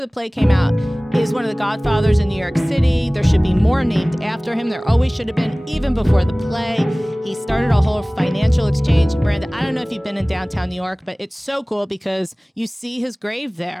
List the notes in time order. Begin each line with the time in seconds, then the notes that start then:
0.37 C#3 A3 G#5 C#6
0.41 A1 B3 B4, kick, closed hi-hat
0.47 G#5
0.78 closed hi-hat
1.12 A4, snare, closed hi-hat
1.48 closed hi-hat
1.73 closed hi-hat
1.84 G#1 G#4, closed hi-hat
2.06 kick
2.20 closed hi-hat
2.51 F#4
2.55 E4, snare, closed hi-hat
2.78 kick
2.89 F#1, open hi-hat
3.14 closed hi-hat
3.22 E1 E3 G#3 G#4 F#5 D#6, kick, closed hi-hat
3.29 D#4 F#4
3.57 kick, closed hi-hat
3.94 snare, closed hi-hat
4.31 closed hi-hat
4.55 closed hi-hat
4.67 closed hi-hat
4.88 kick
5.02 closed hi-hat
5.37 snare, closed hi-hat
5.72 E1, open hi-hat
5.97 closed hi-hat
6.04 G1 B2 G3 A4 B5, kick, closed hi-hat
6.09 A3 B4
6.13 F#5
6.42 closed hi-hat
6.76 A4, snare, closed hi-hat
7.13 closed hi-hat
7.37 closed hi-hat
7.49 F#1 G4, closed hi-hat
7.71 kick
7.84 closed hi-hat
8.20 B4, snare, closed hi-hat
8.42 kick
8.53 C#2, open hi-hat
8.79 closed hi-hat
8.87 D2 E3 D4 C#5 E6, kick, closed hi-hat
8.92 C#4 B4
8.96 F#3 E4
9.22 kick, closed hi-hat
9.49 closed hi-hat
9.59 snare, closed hi-hat
9.63 A4
9.96 closed hi-hat
10.20 kick, closed hi-hat
10.32 A4, closed hi-hat
10.53 kick
10.67 closed hi-hat
10.89 closed hi-hat
11.02 snare, closed hi-hat
11.36 C#2, closed hi-hat
11.62 closed hi-hat